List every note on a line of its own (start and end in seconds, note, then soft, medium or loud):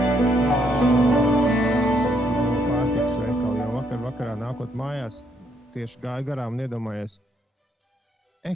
0.00 6.97 B1 medium
0.00 0.50 F#3 medium
0.00 0.19 B3 medium
0.00 6.99 B3 medium
0.00 1.12 D4 medium
0.00 7.00 E4 medium
0.00 7.00 A4 medium
0.00 2.04 B4 medium
0.00 1.43 D5 medium
0.00 7.00 D5 medium
0.00 0.18 F#5 medium
0.19 0.49 B3 medium
0.50 0.80 F#5 medium
0.81 1.10 B3 medium
1.12 1.41 D4 loud
1.43 2.01 A3 loud
1.43 1.72 D5 medium
1.74 2.03 B3 medium
2.04 2.34 B4 medium
2.35 2.65 D4 medium
2.66 2.96 D4 medium
2.97 3.27 D5 medium
3.28 3.58 B3 medium
3.59 3.89 F#5 medium
3.90 4.20 B3 medium
4.21 4.50 F#5 medium
4.52 4.81 B3 medium
4.83 5.12 D4 medium
5.13 5.43 D5 medium
5.44 5.74 B3 medium
5.75 6.05 B4 medium
6.07 6.36 D5 medium
6.37 6.67 B5 medium
6.68 6.86 B5 medium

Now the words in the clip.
No, no pārtikas veikala. Jo vakar, vakarā nākot mājās, tieši gāja garām un iedomājos, e,